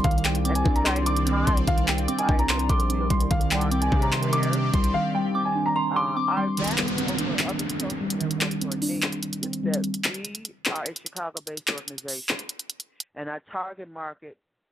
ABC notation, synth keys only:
X:1
M:4/4
L:1/8
Q:1/4=147
K:Cm
V:1 name="Synth keys"
E, G, C D3 C G, | E, G, C D3 C G, | E, G, C D3 C G, | E, G, C D3 C G, |
E, G, C D3 C G, | E, G, C D3 C G, | z8 | z8 |]